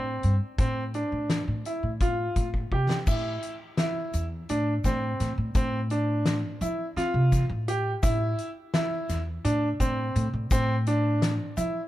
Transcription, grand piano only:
0.00 0.33 C4 medium
0.59 0.82 C4 medium
0.95 1.39 D4 medium
1.66 1.88 E4 medium
2.01 2.46 F4 medium
2.72 2.95 G4 medium
3.08 3.52 E4 medium
3.79 4.24 E4 medium
4.50 4.72 D4 medium
4.85 5.30 C4 medium
5.56 5.78 C4 medium
5.91 6.36 D4 medium
6.62 6.84 E4 medium
6.97 7.42 F4 medium
7.68 7.91 G4 medium
8.03 8.48 E4 medium
8.74 9.19 E4 medium
9.45 9.67 D4 medium
9.80 10.25 C4 medium
10.52 10.74 C4 medium
10.87 11.32 D4 medium
11.57 11.79 E4 medium

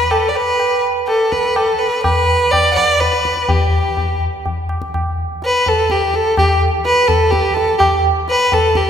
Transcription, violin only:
0.00 0.12 B4 loud
0.11 0.30 A4 medium
0.29 0.38 D5 medium
0.36 0.84 B4 medium
1.07 1.33 A4 medium
1.32 1.58 B4 medium
1.56 1.80 A4 medium
1.79 2.02 B4 medium
2.03 2.53 B4 medium
2.51 2.70 D5 medium
2.72 3.01 D5 medium
2.72 2.77 F#5 medium
3.00 3.51 B4 medium
3.49 4.22 G4 medium
5.45 5.70 B4 medium
5.68 5.93 A4 medium
5.91 6.16 G4 medium
6.15 6.38 A4 medium
6.38 6.60 G4 medium
6.86 7.09 B4 medium
7.08 7.32 A4 medium
7.30 7.55 G4 medium
7.54 7.77 A4 medium
7.78 8.01 G4 medium
8.30 8.55 B4 medium
8.53 8.78 A4 medium
8.77 8.89 G4 medium

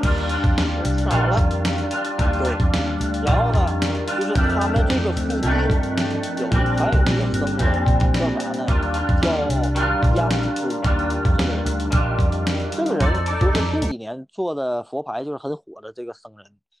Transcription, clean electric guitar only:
0.03 0.30 D#3 medium
0.03 0.31 G3 medium
0.03 0.30 D4 medium
0.03 0.28 F4 medium
0.30 1.11 G3 soft
0.30 1.12 D4 soft
0.30 1.12 F4 medium
1.10 1.94 D#3 medium
1.10 1.94 G3 medium
1.10 1.93 D4 medium
1.10 1.91 F4 medium
1.91 2.18 G3 soft
1.91 2.18 D4 soft
1.91 2.19 F4 soft
2.18 2.46 D#3 medium
2.18 2.46 G3 medium
2.18 2.46 D4 medium
2.18 2.44 F4 loud
2.45 3.27 G3 soft
2.45 3.27 D4 soft
2.45 3.28 F4 medium
3.26 4.10 D#3 medium
3.26 4.10 G3 medium
3.26 4.09 D4 medium
3.26 4.07 F4 loud
4.07 4.36 G3 soft
4.07 4.36 D4 soft
4.07 4.35 F4 soft
4.35 5.41 F2 medium
4.35 5.43 D#3 medium
4.35 5.45 A3 medium
4.40 5.48 D4 medium
5.42 6.50 F2 medium
5.42 6.52 D#3 medium
5.42 6.53 A3 medium
5.48 6.55 D4 medium
6.50 7.57 A#2 medium
6.50 7.59 G3 loud
6.50 7.60 C4 medium
6.55 7.63 D4 loud
7.58 8.67 A#2 medium
7.58 8.68 G3 medium
7.58 8.69 C4 medium
7.63 8.69 D4 medium
8.68 8.95 D#3 medium
8.68 8.95 G3 medium
8.68 8.95 D4 medium
8.68 8.93 F4 medium
8.94 9.77 G3 soft
8.94 9.78 D4 medium
8.94 9.78 F4 soft
9.75 10.82 D#3 medium
9.75 10.84 G3 medium
9.79 10.86 D4 medium
9.79 10.88 F4 loud
10.83 11.90 D#3 medium
10.83 11.93 G3 medium
10.83 11.94 D4 medium
10.88 11.96 F4 loud
11.91 12.99 D#3 medium
11.91 13.03 G3 medium
11.91 13.00 D4 loud
11.96 13.01 F4 loud
13.00 13.27 F3 medium
13.00 13.28 D#4 medium
13.00 13.27 A4 medium
13.00 13.25 D5 medium
13.26 13.91 D#4 soft
13.26 13.91 A4 soft
13.26 13.91 D5 soft

